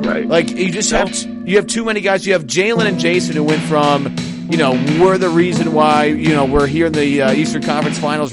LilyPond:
<<
  \new Staff \with { instrumentName = "Synth texture" } { \time 4/4 \key d \dorian \tempo 4 = 87 d''2 r2 | r1 | r1 | }
  \new Staff \with { instrumentName = "Reed electric piano" } { \time 4/4 \key d \dorian <a b f'>1 | <f b e'>2~ <f b e'>8 <f b e'>4. | <a b f'>2~ <a b f'>8 <a b f'>4. | }
  \new Staff \with { instrumentName = "Sub bass" } { \clef bass \time 4/4 \key d \dorian g,,2 r2 | d,,1 | g,,8. e,4~ e,16 g,,4. b,,8 | }
  \new DrumStaff \with { instrumentName = "Drums" } \drummode { \time 4/4 hho8 hho8 hho8 hho8 r4 r4 | <hho bd>8 <hho bd>16 hh16 <hho sn>16 hh16 <hho sn>8 <hho bd>8 hho16 sn16 <hho sn>8 hho16 bd16 | <hho bd>8 <hho bd>8 <hho sn>8 hho8 <hho bd>8 <hho sn>16 bd16 hho16 sn16 hho8 | }
>>